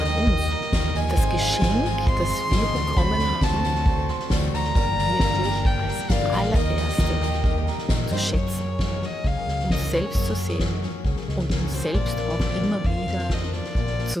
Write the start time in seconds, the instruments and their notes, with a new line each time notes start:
Already playing: fingered electric bass D#2, felt piano D#2 D#3 G3 A#3 D#4 A#4 D#5, upright piano A#4 D#5, fiddle D#5
0.05 twelve-string acoustic guitar D#3 A#3 D#4 G4, upright piano G5, snare, tambourine
0.16 snare
0.26 felt piano G3 A#3 D#4 A#4 D#5, upright piano A#4, kick, snare, tambourine
0.39 twelve-string acoustic guitar A#3 D#4 G4
0.49 upright piano A#5, snare
0.61 snare
0.72 fingered electric bass D#2, twelve-string acoustic guitar D#3 A#3 D#4 G4, felt piano G3 A#3 D#4 A#4 D#5, kick, snare, tambourine
0.94 fingered electric bass D#2, twelve-string acoustic guitar D#3 A#3 D#4 G4, upright piano D#5, fiddle G#5, snare, tambourine
1.06 twelve-string acoustic guitar A#3 D#4 G4, snare
1.16 fingered electric bass G#1, felt piano G#1 G#2 F3 C4 D#4 G#4 D#5, twelve-string acoustic guitar G#2 D#3 F3 G#3 C4 G#4, string section G#3 F4 C5, upright piano C5, kick, snare, tambourine
1.39 felt piano F3 C4 D#4 G#4 D#5, upright piano F5, snare, tambourine
1.50 twelve-string acoustic guitar F3 G#3 C4 G#4, snare
1.60 fingered electric bass G#1, twelve-string acoustic guitar G#2 D#3 F3 G#3 C4 G#4, felt piano F3 C4 D#4 G#4, upright piano C5, kick, snare, tambourine
1.64 felt piano D#5
1.84 twelve-string acoustic guitar F3 G#3 C4 G#4, upright piano G#5, snare, tambourine
2.06 felt piano F3 C4 D#4 G#4 D#5, upright piano C5, fiddle C6, kick, snare, tambourine
2.19 twelve-string acoustic guitar F3 G#3 C4 G#4
2.29 upright piano C6, snare
2.51 fingered electric bass G#1, twelve-string acoustic guitar G#2 D#3 F3 G#3 C4 G#4, felt piano F3 C4 D#4 G#4 D#5, kick, snare, tambourine
2.63 snare
2.72 fingered electric bass D2, felt piano D2 D3 F#3 C4 D4 A4, string section D3 C4 F#4, twelve-string acoustic guitar F#3 A3 C4, upright piano D5, snare, tambourine
2.76 twelve-string acoustic guitar A4, felt piano D5
2.87 twelve-string acoustic guitar A3 C4 A4
2.96 fingered electric bass D2, twelve-string acoustic guitar D3 F#3 A3 C4 A4, upright piano C5, fiddle B5, kick, snare, tambourine
3.18 felt piano F#3 C4 D4 A4 D5, upright piano D5, snare, tambourine
3.32 twelve-string acoustic guitar A3 C4 A4
3.41 fingered electric bass D2, twelve-string acoustic guitar D3 F#3 A3 C4 A4, felt piano F#3 C4 D4 A4 D5, upright piano C5, fiddle A5, kick, snare, tambourine
3.64 twelve-string acoustic guitar F#3 A3 C4 A4, upright piano F#5, snare, tambourine
3.75 snare
3.85 felt piano F#3 C4 D4 A4 D5, upright piano C5, kick, snare, tambourine
3.98 twelve-string acoustic guitar A3 C4 A4
4.08 upright piano C6, snare
4.19 snare
4.30 fingered electric bass D2, twelve-string acoustic guitar D3 F#3 A3 C4 A4, felt piano F#3 C4 D4 A4 D5, kick, snare, tambourine
4.53 fingered electric bass D2, twelve-string acoustic guitar F#3 A3 C4 A4, upright piano D5, fiddle A#5, snare, tambourine
4.64 twelve-string acoustic guitar C4 A4, snare
4.68 twelve-string acoustic guitar A3
4.75 fingered electric bass G1, felt piano G1 G2 G3 A#3 D4 A#4 D5, twelve-string acoustic guitar G2 D3 G3 A#3 D4 G4, string section G3 D4 A#4, upright piano A#4, kick, snare, tambourine
4.98 felt piano G3 A#3 D4 A#4 F5, upright piano D5, snare, tambourine
5.09 twelve-string acoustic guitar G3 A#3 D4 G4
5.19 fingered electric bass G1, twelve-string acoustic guitar G2 D3 G3 A#3, felt piano G3 A#3 D4 A#4 F5, upright piano A#4, kick, snare, tambourine
5.23 twelve-string acoustic guitar D4 G4
5.42 twelve-string acoustic guitar G3 A#3 D4 G4, upright piano G5, snare, tambourine
5.54 snare
5.64 felt piano G3 A#3 D4 A#4 C5, upright piano A#4, fiddle G5, kick, snare, tambourine
5.76 twelve-string acoustic guitar G3 A#3 D4 G4
5.87 upright piano A#5, snare
5.99 snare
6.09 fingered electric bass G1, twelve-string acoustic guitar G2 D3 G3 A#3 D4 G4, felt piano G3 A#3 D4 A#4 D5, fiddle F5, kick, snare, tambourine
6.32 fingered electric bass A#1, twelve-string acoustic guitar G3, upright piano D5, snare, tambourine
6.36 twelve-string acoustic guitar A#3 D4 G4
6.43 twelve-string acoustic guitar A#3 D4 G4, snare
6.47 twelve-string acoustic guitar G3
6.54 fingered electric bass D#2, felt piano D#2 D#3 G3 A#3 D#4 A#4 D#5, twelve-string acoustic guitar D#3 A#3 D#4 G4, string section D#3 A#3 G4, upright piano A#4, fiddle D#5, kick, snare, tambourine
6.76 felt piano G3 A#3 D#4 A#4 C5, upright piano D#5, snare, tambourine
6.88 twelve-string acoustic guitar D#4 G4, snare
6.92 twelve-string acoustic guitar A#3
6.98 fingered electric bass D#2, twelve-string acoustic guitar D#3 A#3 D#4, felt piano G3 A#3 D#4 A#4, upright piano A#4, kick, snare, tambourine
7.03 twelve-string acoustic guitar G4
7.21 twelve-string acoustic guitar D#3 A#3 D#4 G4, upright piano G5, snare, tambourine
7.33 snare
7.44 felt piano G3 A#3 D#4 A#4 D#5, upright piano A#4, kick, snare, tambourine
7.57 twelve-string acoustic guitar A#3 D#4 G4
7.66 upright piano A#5, snare, tambourine
7.78 snare
7.88 fingered electric bass A#2, twelve-string acoustic guitar D#3 A#3 D#4 G4, felt piano G3 A#3 D#4 A#4 D#5, kick, snare, tambourine
8.01 snare
8.11 fingered electric bass G2, twelve-string acoustic guitar D#3 A#3 D#4 G4, fiddle C5, upright piano D#5, snare, tambourine
8.22 twelve-string acoustic guitar A#3 D#4 G4, snare
8.33 steel-string acoustic guitar F#2, fingered electric bass F#2, twelve-string acoustic guitar F#3 A#3 C#4 G#4, fiddle C#5, kick, snare
8.45 snare
8.57 steel-string acoustic guitar A#4, snare
8.68 twelve-string acoustic guitar A#3 C#4 G#4
8.78 twelve-string acoustic guitar F#3 A#3 C#4 G#4, steel-string acoustic guitar G#3, kick, snare
9.01 twelve-string acoustic guitar F#3 A#3 C#4 G#4, steel-string acoustic guitar F#3, snare
9.05 fiddle D#5
9.24 fingered electric bass C#2, steel-string acoustic guitar C#3, twelve-string acoustic guitar F#3 A#3 C#4 G#4, fiddle F5, kick, snare
9.37 twelve-string acoustic guitar A#3 C#4 G#4
9.47 fingered electric bass C#2, steel-string acoustic guitar G#3, snare
9.59 snare
9.70 twelve-string acoustic guitar F#3 A#3 C#4 G#4, steel-string acoustic guitar A#4, fiddle D#5, kick, snare
9.81 twelve-string acoustic guitar A#3 C#4 G#4
9.93 twelve-string acoustic guitar F#3 A#3 C#4 G#4, steel-string acoustic guitar A#4, fiddle C#5, snare
10.06 twelve-string acoustic guitar A#3 C#4 G#4
10.15 fingered electric bass F#2, steel-string acoustic guitar F#2, twelve-string acoustic guitar F#3 A#3 C#4 G#4, kick, snare
10.26 snare
10.37 steel-string acoustic guitar A#4, snare
10.48 twelve-string acoustic guitar A#3 C#4 G#4, snare
10.59 twelve-string acoustic guitar F#3 A#3 C#4 G#4, steel-string acoustic guitar G#3, kick, snare
10.82 twelve-string acoustic guitar F#3 A#3 C#4 G#4, steel-string acoustic guitar F#3, snare
11.04 fingered electric bass C#2, steel-string acoustic guitar C#3, twelve-string acoustic guitar F#3 A#3 C#4 G#4, kick, snare
11.16 twelve-string acoustic guitar A#3 C#4 G#4, snare
11.28 fingered electric bass C#2, steel-string acoustic guitar G#3, snare
11.39 snare
11.50 twelve-string acoustic guitar F#3 A#3 C#4 G#4, steel-string acoustic guitar A#4, kick, snare
11.72 twelve-string acoustic guitar F#3 A#3 C#4 G#4, steel-string acoustic guitar A#4, fiddle C5, snare
11.84 twelve-string acoustic guitar A#3 C#4 G#4
11.94 fingered electric bass A#1, steel-string acoustic guitar A#2, twelve-string acoustic guitar A#2 D3 F3 A#3 C4 F4, fiddle D5, kick, snare
12.05 snare
12.17 steel-string acoustic guitar D4, snare
12.28 twelve-string acoustic guitar F3 A#3 C4 F4, snare
12.39 twelve-string acoustic guitar A#2 D3 F3 A#3 C4 F4, steel-string acoustic guitar C4, kick, snare
12.51 snare
12.60 twelve-string acoustic guitar F3 A#3 C4 F4, steel-string acoustic guitar F3, snare
12.83 fingered electric bass F2, steel-string acoustic guitar F2, twelve-string acoustic guitar F3 A#3 C4 F4, fiddle F5, kick, snare
12.96 twelve-string acoustic guitar F3 A#3 C4 F4
13.06 fingered electric bass F2, steel-string acoustic guitar C4, snare
13.19 snare
13.30 twelve-string acoustic guitar A#2 D3 F3 A#3 C4 F4, steel-string acoustic guitar C4, fiddle D#5, kick, snare
13.42 twelve-string acoustic guitar F3 A#3 C4 F4, steel-string acoustic guitar D4
13.52 twelve-string acoustic guitar F3 A#3 C4 F4, steel-string acoustic guitar F4, fiddle D5, snare
13.64 twelve-string acoustic guitar F3 A#3 C4 F4, snare
13.75 fingered electric bass A#1, twelve-string acoustic guitar A#2 D3 F3 A#3 C4 F4, steel-string acoustic guitar A#2, kick, snare
13.86 snare
13.98 steel-string acoustic guitar D4, snare
14.10 twelve-string acoustic guitar F4